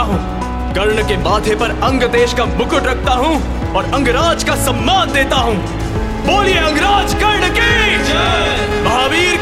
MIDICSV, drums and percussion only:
0, 0, Header, 1, 2, 480
1, 0, Start_track
1, 0, Tempo, 582524
1, 1064, Time_signature, 4, 2, 24, 8
1, 7337, End_track
2, 0, Start_track
2, 0, Title_t, "Drums"
2, 102, Note_on_c, 9, 36, 93
2, 184, Note_off_c, 9, 36, 0
2, 338, Note_on_c, 9, 42, 67
2, 420, Note_off_c, 9, 42, 0
2, 583, Note_on_c, 9, 36, 100
2, 666, Note_off_c, 9, 36, 0
2, 830, Note_on_c, 9, 42, 68
2, 913, Note_off_c, 9, 42, 0
2, 1063, Note_on_c, 9, 36, 97
2, 1146, Note_off_c, 9, 36, 0
2, 1306, Note_on_c, 9, 42, 67
2, 1388, Note_off_c, 9, 42, 0
2, 1543, Note_on_c, 9, 36, 91
2, 1626, Note_off_c, 9, 36, 0
2, 1792, Note_on_c, 9, 42, 71
2, 1875, Note_off_c, 9, 42, 0
2, 2024, Note_on_c, 9, 36, 90
2, 2106, Note_off_c, 9, 36, 0
2, 2267, Note_on_c, 9, 42, 60
2, 2349, Note_off_c, 9, 42, 0
2, 2503, Note_on_c, 9, 36, 95
2, 2586, Note_off_c, 9, 36, 0
2, 2748, Note_on_c, 9, 42, 63
2, 2831, Note_off_c, 9, 42, 0
2, 2984, Note_on_c, 9, 36, 95
2, 3067, Note_off_c, 9, 36, 0
2, 3232, Note_on_c, 9, 42, 62
2, 3314, Note_off_c, 9, 42, 0
2, 3465, Note_on_c, 9, 36, 80
2, 3548, Note_off_c, 9, 36, 0
2, 3713, Note_on_c, 9, 42, 64
2, 3795, Note_off_c, 9, 42, 0
2, 3945, Note_on_c, 9, 36, 89
2, 4027, Note_off_c, 9, 36, 0
2, 4187, Note_on_c, 9, 42, 62
2, 4269, Note_off_c, 9, 42, 0
2, 4425, Note_on_c, 9, 36, 99
2, 4507, Note_off_c, 9, 36, 0
2, 4664, Note_on_c, 9, 42, 57
2, 4746, Note_off_c, 9, 42, 0
2, 4905, Note_on_c, 9, 36, 84
2, 4988, Note_off_c, 9, 36, 0
2, 5143, Note_on_c, 9, 42, 62
2, 5226, Note_off_c, 9, 42, 0
2, 5384, Note_on_c, 9, 36, 82
2, 5467, Note_off_c, 9, 36, 0
2, 5619, Note_on_c, 9, 42, 64
2, 5702, Note_off_c, 9, 42, 0
2, 5864, Note_on_c, 9, 36, 85
2, 5946, Note_off_c, 9, 36, 0
2, 6109, Note_on_c, 9, 42, 68
2, 6191, Note_off_c, 9, 42, 0
2, 6344, Note_on_c, 9, 36, 95
2, 6426, Note_off_c, 9, 36, 0
2, 6584, Note_on_c, 9, 42, 69
2, 6667, Note_off_c, 9, 42, 0
2, 6823, Note_on_c, 9, 36, 89
2, 6906, Note_off_c, 9, 36, 0
2, 7056, Note_on_c, 9, 42, 68
2, 7138, Note_off_c, 9, 42, 0
2, 7302, Note_on_c, 9, 36, 88
2, 7337, Note_off_c, 9, 36, 0
2, 7337, End_track
0, 0, End_of_file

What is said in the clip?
हूँ। कर्ण के माथे पर अंग देश का मुकुट रखता हूँ और अंगराज का सम्मान देता हूँ। बोलिए अंगराज, कर्ण की महावीर,